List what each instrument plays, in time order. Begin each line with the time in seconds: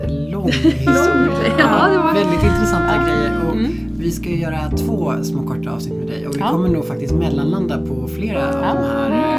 Already playing: tine electric piano D5
0.03 upright bass D#2
0.87 tenor saxophone F4
1.21 tine electric piano D#3 G#3 C#4 F4
1.28 tenor saxophone C#4
1.66 tenor saxophone D#4
2.37 upright bass A#1
2.44 tenor saxophone F4
3.15 tine electric piano G#3 A#3 D#4
4.32 upright bass C#2
4.71 upright bass E2, tine electric piano E3 A3 D4 G4
5.91 tine electric piano A4
6.49 tine electric piano B4
6.67 upright bass A#2
7.08 upright bass D#2, tine electric piano F3 A#3 D#4 G4
8.35 tenor saxophone C#4
9.11 tenor saxophone D#4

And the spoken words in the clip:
lång historia. Ja, det var- Väldigt intressanta Ja. grejer. Och Mm. Vi ska göra två små korta avsnitt med dig och vi Ja. kommer nog faktiskt mellanlanda på flera av Ja. de här eh,